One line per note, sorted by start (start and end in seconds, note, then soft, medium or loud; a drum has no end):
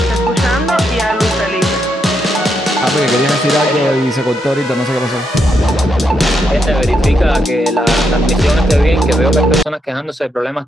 0.00 0.35 F#3 medium
0.00 0.35 D#4 medium
0.00 0.29 A#4 loud
0.00 0.35 A#4 medium
0.00 riser medium
0.16 closed hi-hat medium
0.27 low woodblock medium
0.37 2.02 G#3 medium
0.37 2.02 E4 medium
0.37 0.53 C#5 loud
0.37 2.02 C#5 medium
0.37 kick loud
0.37 snare medium
0.37 closed hi-hat medium
0.68 0.84 E5 medium
0.68 closed hi-hat medium
0.68 low woodblock medium
0.79 kick loud
0.79 snare medium
0.79 closed hi-hat medium
1.00 1.15 E5 loud
1.00 open hi-hat medium
1.00 low woodblock medium
1.10 low woodblock medium
1.20 kick loud
1.20 snare medium
1.20 closed hi-hat medium
1.31 1.95 C#5 medium
1.31 closed hi-hat medium
1.31 low woodblock soft
1.62 kick loud
1.62 snare medium
1.62 closed hi-hat medium
1.83 closed hi-hat medium
2.04 3.69 F#3 medium
2.04 3.69 D#4 medium
2.04 5.34 B4 medium
2.04 2.20 D#5 loud
2.04 kick loud
2.04 snare medium
2.04 closed hi-hat medium
2.25 snare medium
2.35 2.51 F#5 medium
2.35 closed hi-hat medium
2.35 low woodblock medium
2.45 kick medium
2.45 snare medium
2.45 closed hi-hat medium
2.66 2.82 F#5 loud
2.66 snare medium
2.66 open hi-hat medium
2.77 low woodblock medium
2.87 kick loud
2.87 snare medium
2.87 closed hi-hat medium
2.98 3.62 D#5 medium
2.98 closed hi-hat medium
3.08 snare medium
3.29 kick loud
3.29 snare medium
3.29 closed hi-hat medium
3.50 snare medium
3.50 closed hi-hat medium
3.60 low woodblock medium
3.71 5.35 G#3 medium
3.71 5.35 E4 medium
5.06 high tom medium
5.16 mid tom medium
5.27 mid tom medium
5.37 5.56 D#1 medium
5.37 9.63 F#3 medium
5.37 9.63 D#4 medium
5.37 9.63 A#4 loud
5.37 kick loud
5.37 closed hi-hat medium
5.37 crash loud
5.37 impact medium
5.58 6.19 C#2 loud
5.69 closed hi-hat medium
5.69 low woodblock medium
5.79 closed hi-hat medium
6.00 open hi-hat loud
6.10 low woodblock medium
6.21 6.40 D#1 medium
6.21 snare loud
6.21 closed hi-hat medium
6.31 closed hi-hat medium
6.41 6.81 F#1 loud
6.62 closed hi-hat medium
6.83 7.44 D#1 loud
6.83 kick medium
6.83 closed hi-hat medium
6.93 low woodblock medium
7.04 kick loud
7.04 closed hi-hat medium
7.35 closed hi-hat medium
7.35 low woodblock medium
7.46 closed hi-hat medium
7.66 open hi-hat medium
7.66 low woodblock medium
7.77 low woodblock medium
7.87 8.48 D#1 loud
7.87 snare loud
7.87 closed hi-hat medium
7.98 closed hi-hat medium
7.98 low woodblock soft
8.29 closed hi-hat medium
8.39 kick loud
8.39 snare soft
8.50 8.69 D#1 medium
8.50 closed hi-hat medium
8.70 8.90 D#1 loud
8.70 kick loud
8.70 closed hi-hat medium
8.91 9.52 C#2 loud
9.02 closed hi-hat medium
9.02 low woodblock medium
9.12 closed hi-hat medium
9.33 open hi-hat medium
9.43 low woodblock medium
9.54 9.63 D#1 loud
9.54 snare loud
9.54 closed hi-hat medium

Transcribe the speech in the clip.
está escuchando, y a Luis Felipe. Albert, que querías decir algo y se cortó ahorita, no sé qué pasó ahí. Erne, verifica que la transmisión esté bien, que veo que hay personas quejándose de problemas